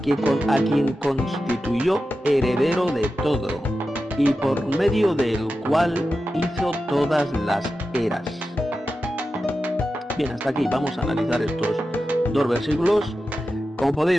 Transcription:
0.17 E3 A3 C4 E4 B4
0.21 E3 A3 C4 E4 B4
0.26 A2 E3 A3 C4 E4 B4, cajon slap, clap
0.41 A3 C4 E4 B4, cajon bass, clap
0.57 A2 E3 A3 C4 E4 B4, clap
0.72 A3 C4 E4 B4, cajon slap
0.88 muted nylon-string guitar stroke, cajon slap
1.03 clap
1.18 F3 G3 C4 G4 C5, cajon bass
1.49 G3 C4 G4 C5, cajon slap, clap
1.64 C4 G4 C5, cajon bass, clap
1.80 muted nylon-string guitar stroke, clap
1.94 C4 G4 C5
2.11 cajon slap
2.26 clap
2.42 F3 G3 C4 G4 C5, cajon bass
2.72 G3 C4 G4 C5, cajon slap, clap
2.87 C4 G4 C5, cajon slap, clap
3.03 muted nylon-string guitar stroke, cajon bass, clap
3.18 C4 G4 C5, cajon bass
3.34 cajon bass
3.49 cajon bass, clap
3.65 A2 C5, cajon bass
3.87 D5
3.96 C4, cajon slap, clap
4.11 E5, cajon bass, clap
4.26 D5, clap
4.31 E5
4.38 A2 D5
4.51 C5
4.57 cajon slap
4.73 B4, clap
4.88 A2 A4, cajon bass
5.03 C5
5.19 C4, cajon slap, clap
5.34 A4, cajon bass, clap
5.50 clap
5.65 A2
5.80 D3, cajon slap
5.96 E3, clap
6.11 F3 F4 E5, cajon bass, cajon slap
6.35 F5
6.42 F4, cajon slap, clap
6.57 G5, cajon bass, clap
6.73 F5, clap
6.88 C4
6.97 E5
7.04 F4, cajon slap
7.19 D5, clap
7.34 F3 C5, cajon bass, cajon slap
7.50 E5
7.65 F4, cajon slap, clap
7.80 cajon bass, clap
7.95 clap
8.11 C4, cajon slap
8.27 cajon slap
8.42 cajon slap, clap
8.57 B3 D#4 A4 D#5, cajon bass
8.74 E5
8.88 D#4 F#5, cajon slap, clap
9.03 G#5, cajon bass, clap
9.19 F#5, clap
9.34 F#3 E5
9.43 D#5
9.49 cajon slap
9.64 clap
9.79 B3 F#5, cajon bass
10.10 D#4, cajon slap, clap
10.26 cajon bass, clap
10.41 clap
10.57 F#3, cajon slap
10.65 F#5
10.72 C#4, cajon slap
10.87 clap
11.02 E3 C5, cajon bass
11.18 D5
11.33 E4 C5, cajon slap, clap
11.48 B4, cajon bass, clap
11.64 A4, clap
11.79 B3 C5
11.94 B4, cajon slap
12.10 A4, clap
12.25 A2 E4, cajon bass
12.56 E4, cajon slap, clap
12.71 E4, cajon bass, clap
12.86 cajon slap, clap
12.96 cajon slap
13.02 A2
13.07 cajon bass
13.17 C5
13.27 cajon bass
13.32 E5, clap
13.38 cajon bass
13.48 A2, cajon bass, cajon slap
13.79 cajon slap

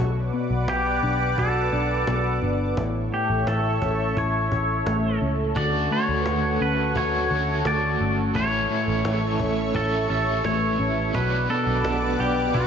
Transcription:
Already playing: B2
0.00 B1 F#4 B4 D5 F#5 D6
0.33 B3, cajon slap
0.50 B1
0.68 B1 G4, cajon slap
1.03 B1 D4
1.38 B1 F#4 A4, cajon bass
1.72 B1 D4
2.07 B1 B3, cajon slap
2.42 G1 D4, cajon slap
2.77 A1 A2 E4 A4 C#5 E5 C#6, cajon bass
3.12 A3 G4, cajon slap
3.30 A1
3.46 A1 E4 A4, cajon slap
3.81 A1 C#4, cajon bass
4.17 A1 E4 C#5, cajon bass
4.52 A1 C#4, cajon bass
4.86 A1 A3, cajon slap
5.21 C#2 C#4, cajon slap
5.55 D2 D3 A3 F#4 D5 F#5 C#6, cajon bass
5.61 F#4
5.90 A3 C#5, cajon slap
6.09 D2
6.19 B4
6.25 D2 F#4, cajon slap
6.60 D2 C#4 B4
6.94 D2 D3 A3 C#4 F#4 C#5, cajon bass
6.99 F#4
7.29 D2 F#4, cajon slap
7.34 A3
7.65 D2 A3 D5, cajon slap
8.00 G1 C#4, cajon slap
8.34 A1 A2 E3 A3 E4 C#5 E5 C#6, cajon bass
8.38 C#4 E4
8.70 A3, cajon slap
8.88 A1
9.05 A1 E4, cajon slap
9.27 A4
9.39 A1 C#4, cajon bass
9.74 A1 E3 A3 C#4 E4 A4, cajon bass
9.78 E4
10.09 A1 C#4 E4 A4
10.13 A3
10.44 A1 A3 C#5, cajon slap
10.53 B4
10.79 A1 C#4, cajon slap
11.13 B1 B2 B3 F#4 B4 D5 F#5 D6, cajon bass
11.18 D4
11.49 B3 A4
11.67 B1
11.84 B1, cajon slap
12.19 B1 D4 G4
12.53 B1 F#3 B3 D4 F#4, cajon bass

